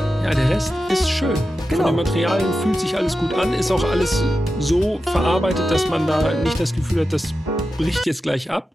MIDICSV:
0, 0, Header, 1, 6, 480
1, 0, Start_track
1, 0, Tempo, 346620
1, 1394, Time_signature, 3, 2, 24, 8
1, 11131, End_track
2, 0, Start_track
2, 0, Title_t, "Tenor saxophone"
2, 0, Program_c, 0, 66
2, 0, Note_on_c, 0, 63, 82
2, 472, Note_off_c, 0, 63, 0
2, 480, Note_on_c, 0, 63, 84
2, 982, Note_on_c, 0, 65, 85
2, 1003, Note_off_c, 0, 63, 0
2, 1236, Note_off_c, 0, 65, 0
2, 1244, Note_on_c, 0, 66, 106
2, 1437, Note_on_c, 0, 63, 79
2, 1458, Note_off_c, 0, 66, 0
2, 2202, Note_off_c, 0, 63, 0
2, 3150, Note_on_c, 0, 63, 90
2, 3311, Note_on_c, 0, 65, 84
2, 3331, Note_off_c, 0, 63, 0
2, 3646, Note_on_c, 0, 66, 102
2, 3667, Note_off_c, 0, 65, 0
2, 4113, Note_off_c, 0, 66, 0
2, 4132, Note_on_c, 0, 63, 78
2, 4313, Note_on_c, 0, 65, 75
2, 4334, Note_off_c, 0, 63, 0
2, 4600, Note_off_c, 0, 65, 0
2, 4620, Note_on_c, 0, 66, 92
2, 5048, Note_off_c, 0, 66, 0
2, 5113, Note_on_c, 0, 66, 85
2, 5277, Note_on_c, 0, 68, 96
2, 5298, Note_off_c, 0, 66, 0
2, 5573, Note_on_c, 0, 70, 91
2, 5594, Note_off_c, 0, 68, 0
2, 6037, Note_off_c, 0, 70, 0
2, 7016, Note_on_c, 0, 65, 102
2, 7217, Note_on_c, 0, 66, 95
2, 7237, Note_off_c, 0, 65, 0
2, 7479, Note_off_c, 0, 66, 0
2, 7487, Note_on_c, 0, 58, 55
2, 7684, Note_on_c, 0, 63, 87
2, 7704, Note_off_c, 0, 58, 0
2, 7944, Note_off_c, 0, 63, 0
2, 7953, Note_on_c, 0, 66, 110
2, 8158, Note_on_c, 0, 65, 95
2, 8178, Note_off_c, 0, 66, 0
2, 8425, Note_on_c, 0, 63, 91
2, 8446, Note_off_c, 0, 65, 0
2, 8625, Note_on_c, 0, 61, 83
2, 8646, Note_off_c, 0, 63, 0
2, 8916, Note_off_c, 0, 61, 0
2, 8936, Note_on_c, 0, 58, 91
2, 9030, Note_off_c, 0, 58, 0
2, 11015, Note_on_c, 0, 71, 99
2, 11131, Note_off_c, 0, 71, 0
2, 11131, End_track
3, 0, Start_track
3, 0, Title_t, "Upright piano"
3, 0, Program_c, 1, 0
3, 0, Note_on_c, 1, 59, 58
3, 0, Note_on_c, 1, 65, 53
3, 0, Note_on_c, 1, 70, 56
3, 0, Note_on_c, 1, 73, 66
3, 226, Note_off_c, 1, 59, 0
3, 229, Note_off_c, 1, 65, 0
3, 236, Note_off_c, 1, 70, 0
3, 240, Note_off_c, 1, 73, 0
3, 1686, Note_on_c, 1, 56, 75
3, 1700, Note_on_c, 1, 61, 69
3, 1703, Note_on_c, 1, 66, 75
3, 1706, Note_on_c, 1, 70, 85
3, 1850, Note_off_c, 1, 56, 0
3, 1857, Note_off_c, 1, 61, 0
3, 1859, Note_off_c, 1, 66, 0
3, 1860, Note_off_c, 1, 70, 0
3, 2356, Note_on_c, 1, 54, 60
3, 2364, Note_on_c, 1, 59, 53
3, 2366, Note_on_c, 1, 65, 51
3, 2386, Note_on_c, 1, 68, 66
3, 2827, Note_on_c, 1, 56, 58
3, 2833, Note_on_c, 1, 61, 56
3, 2844, Note_on_c, 1, 66, 55
3, 2849, Note_on_c, 1, 70, 72
3, 3080, Note_off_c, 1, 54, 0
3, 3084, Note_off_c, 1, 59, 0
3, 3085, Note_off_c, 1, 65, 0
3, 3095, Note_off_c, 1, 68, 0
3, 3293, Note_off_c, 1, 56, 0
3, 3296, Note_off_c, 1, 61, 0
3, 3302, Note_off_c, 1, 66, 0
3, 3304, Note_off_c, 1, 70, 0
3, 3324, Note_on_c, 1, 56, 64
3, 3336, Note_on_c, 1, 61, 60
3, 3337, Note_on_c, 1, 66, 61
3, 3350, Note_on_c, 1, 70, 72
3, 3594, Note_off_c, 1, 56, 0
3, 3601, Note_off_c, 1, 61, 0
3, 3601, Note_off_c, 1, 66, 0
3, 3608, Note_off_c, 1, 70, 0
3, 4557, Note_on_c, 1, 59, 68
3, 4566, Note_on_c, 1, 65, 65
3, 4573, Note_on_c, 1, 70, 64
3, 4586, Note_on_c, 1, 73, 76
3, 4725, Note_off_c, 1, 59, 0
3, 4730, Note_off_c, 1, 65, 0
3, 4733, Note_off_c, 1, 70, 0
3, 4740, Note_off_c, 1, 73, 0
3, 5226, Note_on_c, 1, 58, 57
3, 5230, Note_on_c, 1, 63, 53
3, 5238, Note_on_c, 1, 68, 52
3, 5249, Note_on_c, 1, 71, 60
3, 5505, Note_off_c, 1, 58, 0
3, 5507, Note_off_c, 1, 63, 0
3, 5512, Note_off_c, 1, 68, 0
3, 5517, Note_off_c, 1, 71, 0
3, 5693, Note_on_c, 1, 56, 61
3, 5701, Note_on_c, 1, 61, 55
3, 5706, Note_on_c, 1, 66, 50
3, 5714, Note_on_c, 1, 70, 68
3, 6429, Note_off_c, 1, 56, 0
3, 6432, Note_off_c, 1, 61, 0
3, 6435, Note_off_c, 1, 66, 0
3, 6439, Note_off_c, 1, 70, 0
3, 7154, Note_on_c, 1, 46, 63
3, 7163, Note_on_c, 1, 63, 58
3, 7171, Note_on_c, 1, 68, 60
3, 7173, Note_on_c, 1, 71, 71
3, 7613, Note_off_c, 1, 71, 0
3, 7615, Note_on_c, 1, 56, 67
3, 7617, Note_off_c, 1, 46, 0
3, 7622, Note_off_c, 1, 63, 0
3, 7626, Note_off_c, 1, 68, 0
3, 7627, Note_on_c, 1, 61, 64
3, 7634, Note_on_c, 1, 71, 67
3, 7635, Note_on_c, 1, 66, 56
3, 7900, Note_off_c, 1, 56, 0
3, 7906, Note_off_c, 1, 61, 0
3, 7910, Note_off_c, 1, 66, 0
3, 7910, Note_off_c, 1, 71, 0
3, 8585, Note_on_c, 1, 58, 62
3, 8589, Note_on_c, 1, 63, 55
3, 8605, Note_on_c, 1, 68, 56
3, 8611, Note_on_c, 1, 71, 67
3, 8865, Note_off_c, 1, 58, 0
3, 8867, Note_off_c, 1, 63, 0
3, 8875, Note_off_c, 1, 68, 0
3, 8878, Note_off_c, 1, 71, 0
3, 10328, Note_on_c, 1, 56, 79
3, 10339, Note_on_c, 1, 61, 66
3, 10349, Note_on_c, 1, 66, 68
3, 10353, Note_on_c, 1, 70, 75
3, 10491, Note_off_c, 1, 56, 0
3, 10497, Note_off_c, 1, 61, 0
3, 10502, Note_off_c, 1, 66, 0
3, 10503, Note_off_c, 1, 70, 0
3, 11131, End_track
4, 0, Start_track
4, 0, Title_t, "Upright bass"
4, 0, Program_c, 2, 32
4, 0, Note_on_c, 2, 32, 91
4, 412, Note_off_c, 2, 32, 0
4, 432, Note_on_c, 2, 34, 78
4, 899, Note_off_c, 2, 34, 0
4, 917, Note_on_c, 2, 37, 86
4, 1201, Note_off_c, 2, 37, 0
4, 1385, Note_on_c, 2, 39, 86
4, 1855, Note_off_c, 2, 39, 0
4, 1887, Note_on_c, 2, 41, 81
4, 2027, Note_off_c, 2, 41, 0
4, 2027, Note_on_c, 2, 39, 53
4, 2181, Note_off_c, 2, 39, 0
4, 2190, Note_on_c, 2, 35, 66
4, 2336, Note_off_c, 2, 35, 0
4, 2345, Note_on_c, 2, 42, 87
4, 2815, Note_off_c, 2, 42, 0
4, 2840, Note_on_c, 2, 44, 85
4, 3295, Note_off_c, 2, 44, 0
4, 3303, Note_on_c, 2, 41, 85
4, 3774, Note_off_c, 2, 41, 0
4, 3782, Note_on_c, 2, 39, 81
4, 4072, Note_off_c, 2, 39, 0
4, 4245, Note_on_c, 2, 35, 85
4, 4543, Note_off_c, 2, 35, 0
4, 4747, Note_on_c, 2, 34, 80
4, 5212, Note_off_c, 2, 34, 0
4, 5221, Note_on_c, 2, 30, 78
4, 5693, Note_off_c, 2, 30, 0
4, 5701, Note_on_c, 2, 32, 86
4, 6173, Note_off_c, 2, 32, 0
4, 6190, Note_on_c, 2, 35, 78
4, 6655, Note_off_c, 2, 35, 0
4, 6663, Note_on_c, 2, 37, 84
4, 7128, Note_off_c, 2, 37, 0
4, 7136, Note_on_c, 2, 39, 83
4, 7606, Note_off_c, 2, 39, 0
4, 7614, Note_on_c, 2, 41, 85
4, 8090, Note_off_c, 2, 41, 0
4, 8105, Note_on_c, 2, 42, 81
4, 8575, Note_off_c, 2, 42, 0
4, 8600, Note_on_c, 2, 44, 87
4, 9056, Note_off_c, 2, 44, 0
4, 9064, Note_on_c, 2, 46, 78
4, 9535, Note_off_c, 2, 46, 0
4, 9557, Note_on_c, 2, 42, 88
4, 10014, Note_off_c, 2, 42, 0
4, 10022, Note_on_c, 2, 39, 92
4, 10312, Note_off_c, 2, 39, 0
4, 10502, Note_on_c, 2, 35, 89
4, 10974, Note_off_c, 2, 35, 0
4, 10987, Note_on_c, 2, 30, 81
4, 11131, Note_off_c, 2, 30, 0
4, 11131, End_track
5, 0, Start_track
5, 0, Title_t, "Muted upright bass strokes"
5, 1222, Note_on_c, 9, 29, 33
5, 1361, Note_off_c, 9, 29, 0
5, 4093, Note_on_c, 9, 29, 31
5, 4231, Note_off_c, 9, 29, 0
5, 10330, Note_on_c, 9, 29, 37
5, 10468, Note_off_c, 9, 29, 0
5, 11131, End_track
6, 0, Start_track
6, 0, Title_t, "Drums"
6, 443, Note_on_c, 9, 44, 57
6, 443, Note_on_c, 9, 51, 76
6, 582, Note_off_c, 9, 44, 0
6, 582, Note_off_c, 9, 51, 0
6, 750, Note_on_c, 9, 51, 40
6, 888, Note_off_c, 9, 51, 0
6, 915, Note_on_c, 9, 44, 55
6, 915, Note_on_c, 9, 51, 67
6, 1054, Note_off_c, 9, 44, 0
6, 1054, Note_off_c, 9, 51, 0
6, 1231, Note_on_c, 9, 51, 48
6, 1370, Note_off_c, 9, 51, 0
6, 1406, Note_on_c, 9, 51, 61
6, 1544, Note_off_c, 9, 51, 0
6, 1872, Note_on_c, 9, 44, 59
6, 1872, Note_on_c, 9, 51, 64
6, 2011, Note_off_c, 9, 44, 0
6, 2011, Note_off_c, 9, 51, 0
6, 2192, Note_on_c, 9, 51, 42
6, 2196, Note_on_c, 9, 38, 44
6, 2330, Note_off_c, 9, 51, 0
6, 2334, Note_off_c, 9, 38, 0
6, 2367, Note_on_c, 9, 51, 55
6, 2506, Note_off_c, 9, 51, 0
6, 2842, Note_on_c, 9, 51, 57
6, 2981, Note_off_c, 9, 51, 0
6, 3318, Note_on_c, 9, 44, 51
6, 3318, Note_on_c, 9, 51, 74
6, 3456, Note_off_c, 9, 44, 0
6, 3456, Note_off_c, 9, 51, 0
6, 3791, Note_on_c, 9, 44, 59
6, 3791, Note_on_c, 9, 51, 70
6, 3930, Note_off_c, 9, 44, 0
6, 3930, Note_off_c, 9, 51, 0
6, 4101, Note_on_c, 9, 51, 45
6, 4240, Note_off_c, 9, 51, 0
6, 4274, Note_on_c, 9, 51, 53
6, 4412, Note_off_c, 9, 51, 0
6, 4746, Note_on_c, 9, 44, 61
6, 4746, Note_on_c, 9, 51, 69
6, 4885, Note_off_c, 9, 44, 0
6, 4885, Note_off_c, 9, 51, 0
6, 5064, Note_on_c, 9, 38, 43
6, 5203, Note_off_c, 9, 38, 0
6, 5225, Note_on_c, 9, 51, 64
6, 5363, Note_off_c, 9, 51, 0
6, 5534, Note_on_c, 9, 38, 55
6, 5672, Note_off_c, 9, 38, 0
6, 5707, Note_on_c, 9, 51, 58
6, 5845, Note_off_c, 9, 51, 0
6, 6182, Note_on_c, 9, 44, 56
6, 6182, Note_on_c, 9, 51, 66
6, 6320, Note_off_c, 9, 44, 0
6, 6320, Note_off_c, 9, 51, 0
6, 6493, Note_on_c, 9, 51, 66
6, 6496, Note_on_c, 9, 36, 46
6, 6631, Note_off_c, 9, 51, 0
6, 6634, Note_off_c, 9, 36, 0
6, 6666, Note_on_c, 9, 44, 56
6, 6805, Note_off_c, 9, 44, 0
6, 6974, Note_on_c, 9, 51, 46
6, 7112, Note_off_c, 9, 51, 0
6, 7141, Note_on_c, 9, 51, 59
6, 7280, Note_off_c, 9, 51, 0
6, 7628, Note_on_c, 9, 51, 62
6, 7766, Note_off_c, 9, 51, 0
6, 7936, Note_on_c, 9, 36, 46
6, 8075, Note_off_c, 9, 36, 0
6, 8107, Note_on_c, 9, 44, 53
6, 8107, Note_on_c, 9, 51, 63
6, 8246, Note_off_c, 9, 44, 0
6, 8246, Note_off_c, 9, 51, 0
6, 8284, Note_on_c, 9, 38, 25
6, 8416, Note_on_c, 9, 51, 45
6, 8422, Note_off_c, 9, 38, 0
6, 8442, Note_on_c, 9, 38, 45
6, 8555, Note_off_c, 9, 51, 0
6, 8581, Note_off_c, 9, 38, 0
6, 8588, Note_on_c, 9, 51, 59
6, 8727, Note_off_c, 9, 51, 0
6, 8897, Note_on_c, 9, 36, 56
6, 9036, Note_off_c, 9, 36, 0
6, 9069, Note_on_c, 9, 44, 60
6, 9069, Note_on_c, 9, 51, 72
6, 9073, Note_on_c, 9, 38, 39
6, 9207, Note_off_c, 9, 44, 0
6, 9207, Note_off_c, 9, 51, 0
6, 9211, Note_off_c, 9, 38, 0
6, 9379, Note_on_c, 9, 51, 46
6, 9380, Note_on_c, 9, 36, 57
6, 9517, Note_off_c, 9, 51, 0
6, 9519, Note_off_c, 9, 36, 0
6, 9549, Note_on_c, 9, 44, 63
6, 9549, Note_on_c, 9, 51, 65
6, 9687, Note_off_c, 9, 44, 0
6, 9687, Note_off_c, 9, 51, 0
6, 9854, Note_on_c, 9, 51, 46
6, 9992, Note_off_c, 9, 51, 0
6, 10031, Note_on_c, 9, 51, 60
6, 10170, Note_off_c, 9, 51, 0
6, 10507, Note_on_c, 9, 51, 66
6, 10645, Note_off_c, 9, 51, 0
6, 10678, Note_on_c, 9, 38, 26
6, 10817, Note_off_c, 9, 38, 0
6, 10834, Note_on_c, 9, 38, 42
6, 10972, Note_off_c, 9, 38, 0
6, 10992, Note_on_c, 9, 44, 57
6, 10992, Note_on_c, 9, 51, 66
6, 11130, Note_off_c, 9, 44, 0
6, 11130, Note_off_c, 9, 51, 0
6, 11131, End_track
0, 0, End_of_file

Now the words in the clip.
Ja, der Rest ist schön. Genau. Von den Materialien fühlt sich alles gut an, ist auch alles so verarbeitet, dass man da nicht das Gefühl hat, das bricht jetzt gleich ab.